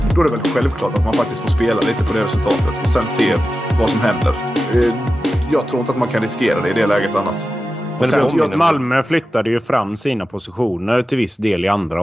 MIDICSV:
0, 0, Header, 1, 4, 480
1, 0, Start_track
1, 0, Tempo, 342857
1, 144, Time_signature, 4, 2, 24, 8
1, 15686, End_track
2, 0, Start_track
2, 0, Title_t, "String section"
2, 0, Program_c, 0, 48
2, 0, Note_on_c, 0, 63, 85
2, 0, Note_on_c, 0, 68, 92
2, 0, Note_on_c, 0, 72, 95
2, 0, Note_on_c, 0, 77, 86
2, 144, Note_off_c, 0, 77, 0
2, 144, Note_on_c, 0, 61, 83
2, 299, Note_on_c, 0, 66, 76
2, 548, Note_on_c, 0, 70, 94
2, 776, Note_off_c, 0, 72, 0
2, 884, Note_off_c, 0, 63, 0
2, 1046, Note_on_c, 0, 78, 89
2, 1278, Note_off_c, 0, 68, 0
2, 7823, Note_off_c, 0, 78, 0
2, 7823, Note_on_c, 0, 63, 75
2, 7824, Note_off_c, 0, 61, 0
2, 7824, Note_off_c, 0, 66, 0
2, 7824, Note_off_c, 0, 70, 0
2, 7897, Note_on_c, 0, 68, 75
2, 7968, Note_on_c, 0, 72, 78
2, 8040, Note_on_c, 0, 77, 78
2, 12298, Note_off_c, 0, 63, 0
2, 12372, Note_off_c, 0, 68, 0
2, 12444, Note_off_c, 0, 72, 0
2, 12516, Note_off_c, 0, 77, 0
2, 15686, End_track
3, 0, Start_track
3, 0, Title_t, "Synth drone"
3, 0, Program_c, 1, 95
3, 147, Note_on_c, 1, 49, 81
3, 147, Note_on_c, 1, 66, 89
3, 148, Note_on_c, 1, 58, 72
3, 7769, Note_off_c, 1, 49, 0
3, 7770, Note_off_c, 1, 58, 0
3, 7770, Note_off_c, 1, 66, 0
3, 7822, Note_on_c, 1, 56, 72
3, 7823, Note_on_c, 1, 51, 80
3, 7823, Note_on_c, 1, 65, 91
3, 12297, Note_off_c, 1, 56, 0
3, 12298, Note_off_c, 1, 51, 0
3, 12299, Note_off_c, 1, 65, 0
3, 15686, End_track
4, 0, Start_track
4, 0, Title_t, "Drums"
4, 25, Note_on_c, 9, 42, 36
4, 144, Note_on_c, 9, 36, 111
4, 146, Note_off_c, 9, 42, 0
4, 146, Note_on_c, 9, 42, 86
4, 284, Note_off_c, 9, 36, 0
4, 286, Note_off_c, 9, 42, 0
4, 386, Note_on_c, 9, 42, 58
4, 506, Note_off_c, 9, 42, 0
4, 506, Note_on_c, 9, 42, 35
4, 626, Note_off_c, 9, 42, 0
4, 626, Note_on_c, 9, 38, 116
4, 626, Note_on_c, 9, 42, 85
4, 766, Note_off_c, 9, 38, 0
4, 766, Note_off_c, 9, 42, 0
4, 864, Note_on_c, 9, 36, 61
4, 866, Note_on_c, 9, 42, 64
4, 985, Note_off_c, 9, 42, 0
4, 985, Note_on_c, 9, 42, 33
4, 1004, Note_off_c, 9, 36, 0
4, 1105, Note_off_c, 9, 42, 0
4, 1105, Note_on_c, 9, 42, 84
4, 1245, Note_off_c, 9, 42, 0
4, 1344, Note_on_c, 9, 36, 101
4, 1345, Note_on_c, 9, 42, 60
4, 1484, Note_off_c, 9, 36, 0
4, 1485, Note_off_c, 9, 42, 0
4, 1584, Note_on_c, 9, 38, 107
4, 1584, Note_on_c, 9, 42, 83
4, 1724, Note_off_c, 9, 38, 0
4, 1724, Note_off_c, 9, 42, 0
4, 1824, Note_on_c, 9, 42, 63
4, 1944, Note_off_c, 9, 42, 0
4, 1944, Note_on_c, 9, 42, 35
4, 2063, Note_off_c, 9, 42, 0
4, 2063, Note_on_c, 9, 36, 108
4, 2063, Note_on_c, 9, 42, 91
4, 2203, Note_off_c, 9, 36, 0
4, 2203, Note_off_c, 9, 42, 0
4, 2305, Note_on_c, 9, 42, 61
4, 2425, Note_off_c, 9, 42, 0
4, 2425, Note_on_c, 9, 42, 35
4, 2544, Note_off_c, 9, 42, 0
4, 2544, Note_on_c, 9, 38, 117
4, 2544, Note_on_c, 9, 42, 92
4, 2684, Note_off_c, 9, 38, 0
4, 2684, Note_off_c, 9, 42, 0
4, 2784, Note_on_c, 9, 36, 59
4, 2784, Note_on_c, 9, 42, 64
4, 2905, Note_off_c, 9, 42, 0
4, 2905, Note_on_c, 9, 38, 34
4, 2905, Note_on_c, 9, 42, 35
4, 2924, Note_off_c, 9, 36, 0
4, 3025, Note_off_c, 9, 42, 0
4, 3025, Note_on_c, 9, 42, 89
4, 3045, Note_off_c, 9, 38, 0
4, 3165, Note_off_c, 9, 42, 0
4, 3264, Note_on_c, 9, 36, 57
4, 3265, Note_on_c, 9, 42, 61
4, 3404, Note_off_c, 9, 36, 0
4, 3405, Note_off_c, 9, 42, 0
4, 3505, Note_on_c, 9, 38, 106
4, 3505, Note_on_c, 9, 42, 80
4, 3623, Note_on_c, 9, 36, 97
4, 3645, Note_off_c, 9, 38, 0
4, 3645, Note_off_c, 9, 42, 0
4, 3745, Note_on_c, 9, 42, 66
4, 3763, Note_off_c, 9, 36, 0
4, 3866, Note_off_c, 9, 42, 0
4, 3866, Note_on_c, 9, 42, 35
4, 3984, Note_on_c, 9, 36, 111
4, 3985, Note_off_c, 9, 42, 0
4, 3985, Note_on_c, 9, 42, 93
4, 4124, Note_off_c, 9, 36, 0
4, 4125, Note_off_c, 9, 42, 0
4, 4225, Note_on_c, 9, 42, 65
4, 4345, Note_off_c, 9, 42, 0
4, 4345, Note_on_c, 9, 42, 39
4, 4465, Note_off_c, 9, 42, 0
4, 4465, Note_on_c, 9, 38, 108
4, 4465, Note_on_c, 9, 42, 92
4, 4605, Note_off_c, 9, 38, 0
4, 4605, Note_off_c, 9, 42, 0
4, 4703, Note_on_c, 9, 36, 58
4, 4705, Note_on_c, 9, 42, 65
4, 4825, Note_off_c, 9, 42, 0
4, 4825, Note_on_c, 9, 42, 37
4, 4843, Note_off_c, 9, 36, 0
4, 4945, Note_off_c, 9, 42, 0
4, 4945, Note_on_c, 9, 42, 93
4, 5085, Note_off_c, 9, 42, 0
4, 5183, Note_on_c, 9, 36, 93
4, 5185, Note_on_c, 9, 42, 61
4, 5323, Note_off_c, 9, 36, 0
4, 5325, Note_off_c, 9, 42, 0
4, 5424, Note_on_c, 9, 38, 104
4, 5424, Note_on_c, 9, 42, 87
4, 5564, Note_off_c, 9, 38, 0
4, 5564, Note_off_c, 9, 42, 0
4, 5664, Note_on_c, 9, 42, 66
4, 5785, Note_off_c, 9, 42, 0
4, 5785, Note_on_c, 9, 42, 37
4, 5903, Note_off_c, 9, 42, 0
4, 5903, Note_on_c, 9, 36, 110
4, 5903, Note_on_c, 9, 42, 97
4, 6043, Note_off_c, 9, 36, 0
4, 6043, Note_off_c, 9, 42, 0
4, 6144, Note_on_c, 9, 42, 65
4, 6264, Note_off_c, 9, 42, 0
4, 6264, Note_on_c, 9, 42, 38
4, 6384, Note_off_c, 9, 42, 0
4, 6384, Note_on_c, 9, 38, 107
4, 6384, Note_on_c, 9, 42, 97
4, 6524, Note_off_c, 9, 38, 0
4, 6524, Note_off_c, 9, 42, 0
4, 6623, Note_on_c, 9, 36, 57
4, 6624, Note_on_c, 9, 42, 67
4, 6743, Note_off_c, 9, 42, 0
4, 6743, Note_on_c, 9, 38, 34
4, 6743, Note_on_c, 9, 42, 38
4, 6763, Note_off_c, 9, 36, 0
4, 6864, Note_off_c, 9, 42, 0
4, 6864, Note_on_c, 9, 42, 93
4, 6883, Note_off_c, 9, 38, 0
4, 7004, Note_off_c, 9, 42, 0
4, 7103, Note_on_c, 9, 36, 55
4, 7104, Note_on_c, 9, 42, 65
4, 7243, Note_off_c, 9, 36, 0
4, 7244, Note_off_c, 9, 42, 0
4, 7344, Note_on_c, 9, 38, 104
4, 7344, Note_on_c, 9, 42, 90
4, 7462, Note_on_c, 9, 36, 94
4, 7484, Note_off_c, 9, 38, 0
4, 7484, Note_off_c, 9, 42, 0
4, 7584, Note_on_c, 9, 42, 68
4, 7602, Note_off_c, 9, 36, 0
4, 7704, Note_off_c, 9, 42, 0
4, 7704, Note_on_c, 9, 42, 38
4, 7844, Note_off_c, 9, 42, 0
4, 15686, End_track
0, 0, End_of_file